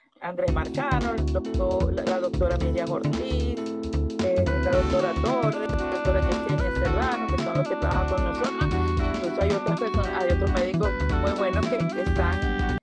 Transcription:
0.48 D2 A3 C4 E4 F#4, kick, closed hi-hat
0.65 closed hi-hat
0.74 D3, closed hi-hat
0.91 D3 A3 C4 E4 F#4, kick, closed hi-hat
1.01 D2, snare, clap, closed hi-hat
1.18 D2, closed hi-hat
1.28 closed hi-hat
1.45 A3 C4 E4 A4, closed hi-hat
1.54 kick, closed hi-hat
1.71 E2, closed hi-hat
1.80 E2, kick, closed hi-hat
1.98 closed hi-hat
2.07 snare, clap, closed hi-hat
2.24 closed hi-hat
2.34 D2, kick, closed hi-hat
2.51 C2, closed hi-hat
2.60 D2 A3 C4 E4 A4, closed hi-hat
2.78 closed hi-hat
2.87 D3, closed hi-hat
3.04 D3 A3 C4 E4 G#4, closed hi-hat
3.12 D2 A4, snare, clap, closed hi-hat
3.30 D2, closed hi-hat
3.40 closed hi-hat
3.57 A3 C4 E4 A4, closed hi-hat
3.66 closed hi-hat
3.83 D2, closed hi-hat
3.93 D2, closed hi-hat
4.10 closed hi-hat
4.19 F#2, snare, clap, closed hi-hat
4.36 F#2, closed hi-hat
4.46 D2 A3 C4 E4 F#4 B4, closed hi-hat
4.63 closed hi-hat
4.72 D2 A3 C4 D4 E4 F#4 A4, kick, closed hi-hat, crash
4.90 snare, closed hi-hat
4.99 A3 C4 D4 F#4, closed hi-hat
5.16 D2, closed hi-hat
5.26 D3 E4, snare, clap, closed hi-hat
5.43 D3, closed hi-hat
5.52 D4, closed hi-hat
5.69 D2, kick, closed hi-hat
5.79 A3 C4 D4 F#4, closed hi-hat
5.95 closed hi-hat
6.05 D2 A3 C4 E4 F#4, kick, closed hi-hat
6.22 A3 C4 D4 F#4, kick, closed hi-hat
6.32 snare, clap, closed hi-hat
6.49 D3, closed hi-hat
6.58 B4, kick, closed hi-hat
6.75 C2, closed hi-hat
6.85 D2 A3 C4 D4 E4 F#4 A4, kick, closed hi-hat
7.02 snare, closed hi-hat
7.11 A3 C4 D4 F#4, closed hi-hat
7.28 D2, closed hi-hat
7.38 D3 E4, snare, clap, closed hi-hat
7.55 D3, closed hi-hat
7.65 D4, closed hi-hat
7.82 D2, closed hi-hat
7.91 D2 A3 C4 D4 F#4, kick, closed hi-hat
8.08 closed hi-hat
8.17 A3 C4 E4 A4, kick, closed hi-hat
8.35 A3 C4 D4 F#4, closed hi-hat
8.44 F#4, snare, clap, closed hi-hat
8.61 D3, kick, closed hi-hat
8.71 E2 G3 B3 D4 E4 F#4, closed hi-hat
8.88 closed hi-hat
8.97 G3 D4 E4 F#4, kick, closed hi-hat
9.14 snare, closed hi-hat
9.24 G3 D4 E4 F#4, closed hi-hat
9.41 E2, closed hi-hat
9.50 E3 D4, snare, clap, closed hi-hat
9.67 E3, closed hi-hat
9.77 F#4, closed hi-hat
9.94 G2, kick, closed hi-hat
10.03 G3 D4 E4 F#4 G4, closed hi-hat
10.20 closed hi-hat
10.30 E2 G3 B3 D4 F#4, kick, closed hi-hat
10.47 G3 D4 E4 F#4, kick, closed hi-hat
10.57 snare, clap, closed hi-hat
10.74 E3, closed hi-hat
10.83 B4, kick, closed hi-hat
11.00 D2, closed hi-hat
11.09 E2 G3 B3 D4 E4 F#4 A4, kick, closed hi-hat
11.27 snare, closed hi-hat
11.36 G3 D4 E4 F#4, closed hi-hat
11.53 E2, closed hi-hat
11.63 E3 E4, snare, clap, closed hi-hat
11.80 E3, closed hi-hat
11.90 G4, closed hi-hat
12.07 E2, kick, closed hi-hat
12.16 E2 G3 D4 E4 F#4, kick, closed hi-hat
12.33 closed hi-hat
12.42 F#3 B3 D4 F#5, kick, closed hi-hat
12.49 G3
12.59 G3 D4 E4 F#4, kick, closed hi-hat
12.69 B1, kick, closed hi-hat

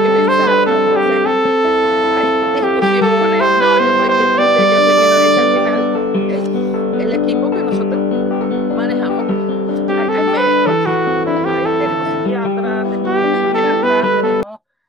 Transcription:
Already playing: G3 A4
0.08 C4
0.18 D4
0.28 A4 C5
0.47 D4 B4
0.66 C4 A4
0.87 A4
0.96 G4
1.06 C4
1.26 C4 A4
1.45 C4
1.65 E4
1.84 A4
2.04 E4
2.23 C4
2.42 A4
2.62 C4 G4
2.82 G3 G4
3.01 G3 A4
3.21 E4
3.40 G4 C5
3.60 E4 B4
3.79 B3 C5
4.00 G4
4.09 C5
4.20 B3
4.38 G4 D5
4.58 G3
4.78 D4
4.98 A4
5.17 D4
5.37 B3
5.56 G4
5.66 A4
5.76 B3
5.95 A4
6.15 G3
6.34 C4
6.44 D4
6.54 B3
6.74 A4
6.93 B3
7.13 D4
7.33 B3
7.52 A4
7.72 G3
7.92 D4
8.11 B3
8.31 G4
8.41 A4
8.51 B3
8.70 D4
8.90 B3
9.10 G4
9.19 A4
9.29 G3 A4
9.49 C4
9.69 D4
9.88 C4 G4
10.08 C4 A4
10.18 D4
10.27 G4
10.37 A4 B4
10.47 D4
10.66 E3 A4
10.86 E3 F#4 A4
11.07 C4
11.26 D4 E4
11.36 E4
11.45 C4 G4
11.65 E4 A4
11.86 A4
12.06 E4
12.26 G3
12.45 G3 G4
12.65 B3
12.85 E4
13.04 B3 G4
13.24 D4
13.33 E4
13.43 G4
13.54 A4
13.64 D4
13.73 E4
13.83 B3 B4
14.03 G3 A4 B4
14.23 B3 A4

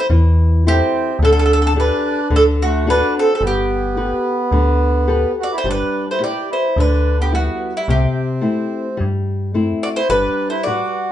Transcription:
0.10 E2 E3
0.66 C4 E4 G4 A4 C5
1.19 D2 D3 D4
1.25 A4
1.33 A4
1.39 A4
1.46 A4
1.53 A4
1.62 A4
1.67 A4
1.75 D4 G4 A4
1.80 B4
2.30 D2 D3
2.35 D4 A4
2.62 A3 F#4
2.87 D4 F#4 A4 B4
3.18 C4 A4
3.34 C4 A4
3.41 G1 G3 B3
3.47 G4
3.97 G4 A4 B4
4.52 D2 D3
5.07 G4 A4 B4
5.40 F#4 D5
5.53 E4
5.58 C5
5.64 G1 G3 D4
5.71 B4
6.11 E4 C5
6.20 E4 G4 B4 D5
6.50 E4 C5
6.76 D2 D3 D4 B4
7.20 B3 G4
7.32 G3 B3 E4 F#4 B4
7.76 G3 E4
7.88 C2 C3 C4 G4
8.41 A3 C4 E4
8.97 G2 G3
9.54 A3 C4 E4
9.83 F#4 D5
9.96 E4 C5
10.10 G1 G3 D4 B4
10.50 E4 C5
10.63 G3 F#4 D5
10.68 B4

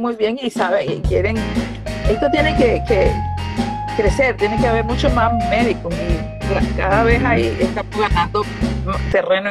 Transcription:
0.56 snare
0.88 mid tom
1.04 F1, kick, closed hi-hat
1.35 A#1 F3 G#3 C4 D#4 G4, snare, closed hi-hat
1.55 G#1, snare, closed hi-hat
1.86 G#1 F3 G#3 D#4 G4 D#5, snare, closed hi-hat
2.04 G#1 F5, kick, snare, closed hi-hat
2.36 C2 F3 G#3 C4 D#4 G4, snare, closed hi-hat
2.56 C2, kick, snare, closed hi-hat
2.87 C2 F3 G#3 D#4 G4 G#5, closed hi-hat
3.06 F1, kick, closed hi-hat
3.37 F3 G#3 D#4 G4 A#5, closed hi-hat
3.56 G#1 G#5, snare, closed hi-hat
3.87 F3 G#3 C4 D#4 G4, closed hi-hat
4.07 G#1 A#5, kick, closed hi-hat
4.39 F3 G#3 D#4 G4 G#5, closed hi-hat
4.57 C2, kick, snare, closed hi-hat
4.89 C2 F3 G#3 C4 D#4 G4, closed hi-hat
5.08 F1 F5, kick, closed hi-hat
5.40 A#1 F3 G#3 D#4 G4, snare, closed hi-hat
5.59 G#1, snare, closed hi-hat
5.71 D#5
5.91 G#1 F3 G#3 D#4 G4 D#5, snare, closed hi-hat
6.09 G#1, kick, snare, closed hi-hat
6.40 C2 F3 G#3 C4 D#4 G4, snare, closed hi-hat
6.60 C2, kick, snare, closed hi-hat
6.91 C2 F3 G#3 D#4 G4, closed hi-hat
7.09 F1 G#3 C4 D#4 G4, kick, closed hi-hat
7.42 F3 G#3 D#4 G4, closed hi-hat
7.61 G#1, snare, closed hi-hat
7.92 F3 G#3 D#4 G4, snare, closed hi-hat
8.11 G#1, kick, snare, closed hi-hat
8.42 F3 G#3 D#4 G4, snare, closed hi-hat
8.61 C2, kick, snare, closed hi-hat
8.93 C2 F3 G#3 D#4 G4, closed hi-hat

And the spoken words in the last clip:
muy bien y saben y quieren. Esto tiene que, crecer, tiene que haber muchos más médicos y cada vez ahí estamos ganando terreno